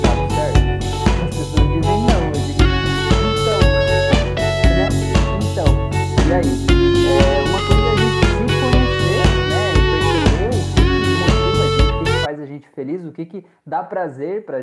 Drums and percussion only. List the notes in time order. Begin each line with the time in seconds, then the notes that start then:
0.04 kick, snare, closed hi-hat
0.30 open hi-hat
0.55 kick, closed hi-hat
0.81 open hi-hat
1.06 kick, snare, closed hi-hat
1.32 open hi-hat
1.57 kick, closed hi-hat
1.83 open hi-hat
2.08 kick, snare, closed hi-hat
2.34 open hi-hat
2.59 kick, closed hi-hat
2.86 open hi-hat
3.11 kick, snare, closed hi-hat
3.36 open hi-hat
3.62 kick, closed hi-hat
3.87 open hi-hat
4.13 kick, snare, closed hi-hat
4.39 open hi-hat
4.64 kick, closed hi-hat
4.90 open hi-hat
5.15 kick, snare, closed hi-hat
5.41 open hi-hat
5.66 kick, closed hi-hat
5.92 open hi-hat
6.18 kick, snare, closed hi-hat
6.43 open hi-hat
6.69 kick, closed hi-hat
6.95 open hi-hat
7.20 kick, snare, closed hi-hat
7.46 open hi-hat
7.71 kick, closed hi-hat
7.97 open hi-hat
8.23 kick, snare, closed hi-hat
8.48 open hi-hat
8.73 kick, closed hi-hat
8.99 open hi-hat
9.24 kick, snare, closed hi-hat
9.50 open hi-hat
9.75 kick, closed hi-hat
10.01 open hi-hat
10.26 kick, snare, closed hi-hat
10.52 open hi-hat
10.77 kick, closed hi-hat
11.04 open hi-hat
11.28 kick, snare, closed hi-hat
11.54 open hi-hat
11.79 kick, closed hi-hat
12.05 open hi-hat